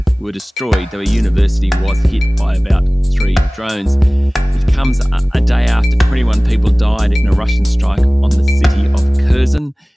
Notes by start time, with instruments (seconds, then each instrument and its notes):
0.07 kick, cabasa
0.40 closed hi-hat, cabasa
0.57 cabasa, claves
0.72 finger snap, kick, cabasa
1.06 analog synth bass A1, closed hi-hat, cabasa
1.08 closed hi-hat
1.10 closed hi-hat
1.13 closed hi-hat
1.15 closed hi-hat
1.17 closed hi-hat
1.20 closed hi-hat, cabasa
1.38 kick, cabasa
1.72 finger snap, closed hi-hat, cabasa
1.88 cabasa, claves
2.05 kick, cabasa
2.21 claves
2.38 closed hi-hat, cabasa
2.55 cabasa
2.70 analog synth bass F#1, kick, cabasa
3.04 cabasa
3.20 cabasa, claves
3.37 finger snap, kick, cabasa
3.69 closed hi-hat, cabasa
3.86 analog synth bass C#2, cabasa
4.02 kick, cabasa
4.36 analog synth bass F#1, finger snap, closed hi-hat, cabasa, claves
4.52 cabasa
4.68 kick, cabasa
4.85 claves
5.01 closed hi-hat, cabasa
5.18 cabasa
5.35 analog synth bass A#1, kick, cabasa
5.68 closed hi-hat, cabasa
5.84 cabasa, claves
6.00 finger snap, kick, cabasa
6.33 closed hi-hat, cabasa
6.50 cabasa
6.66 kick, cabasa
6.99 analog synth bass A#1, closed hi-hat, cabasa
7.15 cabasa, claves
7.32 kick, cabasa
7.49 claves
7.65 closed hi-hat, cabasa
7.82 cabasa
7.98 analog synth bass C#2, kick, cabasa
8.31 closed hi-hat, cabasa
8.48 cabasa, claves
8.64 finger snap, kick, cabasa
8.97 closed hi-hat, cabasa
9.14 cabasa
9.30 kick, cabasa